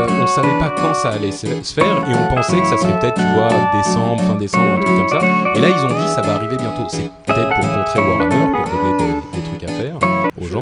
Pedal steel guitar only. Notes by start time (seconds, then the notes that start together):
0.08 F#4 C#5
0.43 D4 B4
0.65 F#4 D5
1.81 E4 C#5
2.02 A4 F#5
2.37 G#4 E5
2.49 E4 C#5
2.85 A4 E5
3.19 A4 F#5
3.52 D5 A5
4.54 F#4 C#5
4.77 E4 C#5
5.12 F#4 D5
5.23 F#4 C#5
5.45 F#4 D5
5.56 D5
5.91 G#4 E5
7.29 G#4 E5
7.51 A4 F#5
7.64 G#4 E5
7.98 E4 C#5
8.20 D4 B4
8.31 C#4 A4
8.54 B3 G#4
8.66 D4 B4
9.08 A4
10.03 E4 C#5
10.24 D4 B4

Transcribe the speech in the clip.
on savait pas quand ça allait se faire et on pensait que ça serait peut-être, tu vois, décembre, fin décembre, un truc comme ça. Et là, ils ont dit ça va arriver bientôt. C'est peut-être pour contrer Warhammer, pour donner des, des trucs à faire aux je, gens.